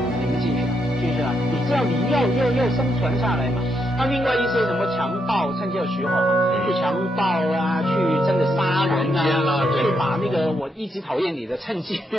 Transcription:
Already playing: B2 B3 C#5
0.00 D4 D5
0.07 B1 B2 F#3 B3 D4 D5 F#5
3.74 F#5
4.23 B2 B4 E5 F#6
4.47 F#3
4.70 B3
4.93 F#4
5.15 D5
5.37 F#4
5.60 B3
5.83 F#3
6.05 B2 F#3 B4 C#5 F#6
6.28 B3
6.50 F#3
6.71 F#4
6.92 B4 D5
7.15 F#4
7.37 B3
7.60 F#3
7.82 C#3 A#4 E6
8.05 C#4
8.27 A#3
8.49 E4
8.72 C#5
8.94 E4
9.16 A#3
9.39 C#4
9.60 B2 B4 D6
9.84 F#3
10.06 B3
10.27 F#4
10.49 D5

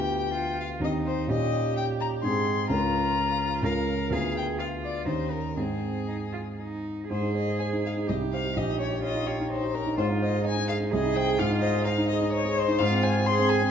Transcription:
Already playing: D2 B3 F4 G4 G5
0.34 F4
0.60 F5
0.80 D#2 C4 D#4 G4
0.84 D#5
1.06 C5
1.28 A#2 C#4 D#4 G4 D#5
1.77 G5
2.00 A#5
2.23 G#2 C4 D#4 G#4 C6
2.70 C#2 C#4 F4 A#4 A#5
3.63 C#2 C#4 F4 A#4 F5
4.10 D2 B3 F4 G#4 F5
4.37 G5
4.59 F4 F5
4.84 D5
5.06 D#2 C#4 D#4 G4 C5
5.31 A#4
5.56 G#2 C4 D#4 G#4
6.08 D#4
6.33 F4
6.59 D#4
7.09 G#2 G#4 C5
7.22 D#4
7.35 C5 D#5
7.48 G#4
7.59 C5 G#5
7.73 D#4
7.84 G#4 F5
7.97 D#4
8.06 C2 G4 D#5
8.22 D#4
8.33 C5 F5
8.45 G4
8.53 A#1 G4
8.57 D#5
8.69 D#4
8.80 C#5
8.92 G4
9.02 F4 C#5 D#5
9.15 D#4
9.27 G4 C#5
9.40 D#4
9.49 D#4 C5 C#5
9.63 G4
9.74 A#4 C#5
9.86 D#4
9.97 G#2 F4 C5
10.10 D#4
10.22 C5 D#5
10.33 G#4
10.44 D#4 C5 G#5
10.57 D#4
10.69 G#4 F5
10.81 D#4
10.91 C2 G#4 D#5
11.04 D#4
11.16 C5 G5
11.28 G#4
11.38 G#2 F4 F5
11.50 D#4
11.61 C5 D#5
11.75 G#4
11.84 D#4 C5 F5
11.98 D#4
12.09 G#4 D#5
12.21 D#4
12.32 C5 C#5
12.45 G#4
12.57 C5
12.68 D#4
12.79 G#2 F4 F5
12.91 C4
13.03 C5 G#5
13.15 G#4
13.26 G#4 C5 C6
13.39 C4
13.49 G#4 G#5
13.62 C4

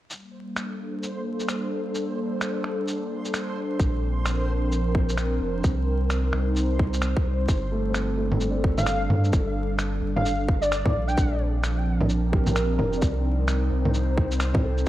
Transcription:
0.09 G3 C5, shaker
0.20 A#3
0.48 D4
0.54 A4, finger snap, shaker
1.03 shaker
1.40 shaker
1.48 finger snap, shaker
1.95 shaker
2.41 finger snap, shaker
2.64 finger snap
2.88 shaker
3.25 shaker
3.34 finger snap, shaker
3.79 A#1 F3, kick, shaker
3.90 C4
4.10 A#4
4.26 finger snap, shaker
4.72 shaker
4.95 kick
5.09 shaker
5.17 finger snap, shaker
5.40 F1
5.63 C2 G3, kick, shaker
6.10 D#4, finger snap, shaker
6.33 C2 C5, finger snap
6.56 shaker
6.79 kick
6.93 shaker
7.02 finger snap, shaker
7.17 kick
7.25 C2
7.48 G1, kick, shaker
7.72 A3
7.90 C4 D4
7.94 A4, finger snap, shaker
8.17 A3
8.32 low bongo
8.37 C4, shaker
8.50 D4
8.64 kick
8.77 F5, low bongo, shaker
8.86 finger snap, shaker
9.10 G2, low bongo
9.24 shaker
9.33 G1, kick, shaker
9.79 finger snap, shaker
10.02 G1
10.16 F5, low bongo
10.24 F5, shaker
10.48 kick
10.61 D5, shaker
10.72 finger snap, shaker
10.86 kick, low bongo
10.94 A#1
11.07 G5, shaker
11.17 A#1 F3 D4, kick, shaker
11.33 C4
11.64 finger snap, shaker
11.91 A#4
12.01 low bongo
12.09 shaker
12.32 G4, kick
12.47 low bongo, shaker
12.51 A#4
12.56 finger snap, shaker
12.77 F1 A#4, low bongo
12.93 shaker
12.98 G3 D5
13.02 C2, kick, shaker
13.12 D#4
13.48 finger snap, shaker
13.53 C5
13.71 C2
13.85 low bongo
13.94 shaker
14.17 kick
14.31 shaker
14.40 finger snap, shaker
14.54 kick, low bongo
14.63 C2 A4
14.78 shaker

